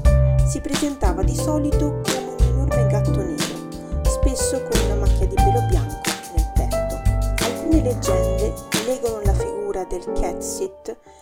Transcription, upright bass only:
X:1
M:4/4
L:1/16
Q:"Swing 16ths" 1/4=90
K:Am
V:1 name="Upright bass" clef=bass
C,,3 z4 B,,,3 B,,,2 z2 B,,,2 | C,,3 z4 D,, z2 E,,2 A,,,4 | A,,,3 z4 G,,,3 G,,,2 z2 ^G,,,2 | A,,,3 z4 _B,,, z8 |]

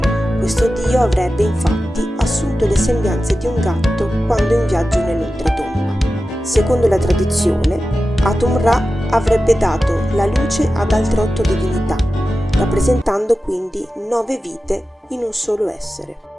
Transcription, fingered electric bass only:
X:1
M:4/4
L:1/16
Q:"Swing 16ths" 1/4=110
K:F#m
V:1 name="Fingered electric bass" clef=bass
A,,,6 B,,,4 E,,4 z2 | A,,,3 A,,, A,,,6 E,,2 A,,,2 G,,,2 | A,,,6 =G,,,4 =G,,4 z2 | E,,,3 E,,, E,,,6 B,,,2 E,,,2 E,,,2 |
F,,,4 F,,,4 F,,,6 E,,,2 | F,,,4 F,,,4 F,,,4 A,,,2 C,,2 |]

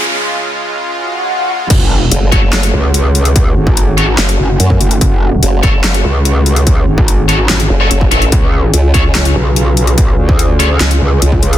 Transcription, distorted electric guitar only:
X:1
M:4/4
L:1/16
Q:1/4=145
K:F#m
V:1 name="Distorted electric guitar"
z16 | z6 [FAc] z8 z | z6 [FAc] z8 z | z6 [FAc] z8 z |
z6 [FAc] z4 [FAc] z2 [FAc] z | z6 [^EGc] z8 z | z6 [^EGc] z8 z |]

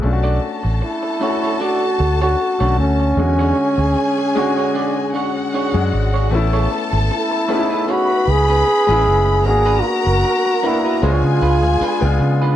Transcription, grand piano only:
X:1
M:4/4
L:1/16
Q:"Swing 16ths" 1/4=76
K:Bdor
V:1 name="Grand piano"
[A,CD^EF]4- [A,CDEF] z [A,CDF]6 z [D,A,CF]3 | [D,G,CF]4- [D,G,CF] z [D,G,CF]6 z [G,CDF]3 | [A,B,CE]4- [A,B,CE] z [A,B,C^DE]6 z [G,B,CE]3 | [^A,B,DF]4- [A,B,DF] z [A,B,DF]2 [G,B,D^E]4- [G,B,DE] [G,B,DE]3 |]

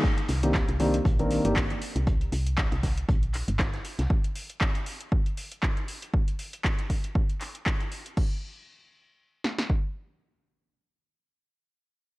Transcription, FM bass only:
X:1
M:4/4
L:1/16
Q:"Swing 16ths" 1/4=118
K:Cm
V:1 name="FM bass" clef=bass
z2 C,,3 C,,3 B,,,3 G,,,3 z C,,- | C,,2 C,,3 C,,3 B,,,3 G,,,3 z C,, | z16 | z16 |
z16 | z16 |]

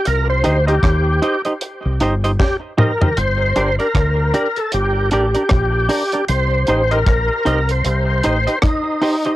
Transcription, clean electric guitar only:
X:1
M:4/4
L:1/16
Q:"Swing 16ths" 1/4=77
K:Gm
V:1 name="Clean electric guitar"
z2 [EGce] [EGce] z2 [EGce] [EGce] z2 [EGce] [EGce] z2 [EGce] [EGce] | z2 [DGBd] [DGBd] z2 [DGBd] z3 [DGBd] [DGBd] z2 [DGBd] [DGBd] | z2 [EGce] [EGce] z2 [EGce] z3 [EGce] [EGce] z2 [EGce] [EGce] |]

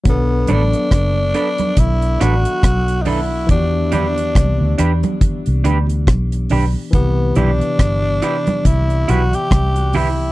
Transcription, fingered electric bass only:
X:1
M:4/4
L:1/16
Q:"Swing 16ths" 1/4=70
K:Bphr
V:1 name="Fingered electric bass" clef=bass
B,,,2 A,,, z F,,,2 z2 B,,,2 A,,, z B,,,4 | E,,4 C,, D,, E,, z2 C,, D,,2 B,,,2 B,,, z | C,,2 B,,, z G,,,2 z2 C,,2 B,,, z C,,4 |]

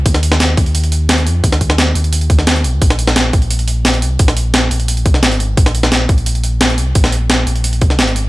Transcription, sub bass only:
X:1
M:4/4
L:1/16
Q:1/4=174
K:Cphr
V:1 name="Sub bass" clef=bass
E,,6 E,,8 F,,2 | E,,6 E,,8 B,,, E,, | B,,,6 B,,,8 C,,2 | B,,,6 B,,,4 C,,2 A,,,4 |
B,,,6 B,,,8 C,,2 | B,,,6 B,,,4 C,,2 A,,,4 |]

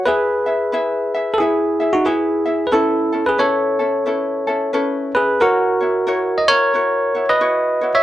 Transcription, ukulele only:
X:1
M:4/4
L:1/8
Q:"Swing" 1/4=90
K:E
V:1 name="Ukulele"
[EGBe] [EGe] [EGBe] [EGe] [EGBe] [EGe] [EGBe] [EGe] | [CEAB] [CEA] [CEAB] [CEA] [CEAB] [CEA] [CEAB] [CE] | [EF^Ac] [EFc] [EFAc] [EFc] [EFAc] [EFc] [EFc] [EFc] |]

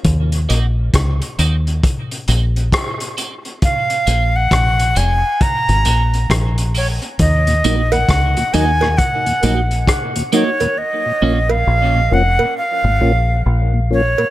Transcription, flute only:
X:1
M:4/4
L:1/16
Q:"Swing 16ths" 1/4=67
K:Ebm
V:1 name="Flute"
z16 | f3 g3 a2 b4 z2 d2 | e3 g3 a2 g4 z2 d2 | e3 f3 g2 f4 z2 d2 |]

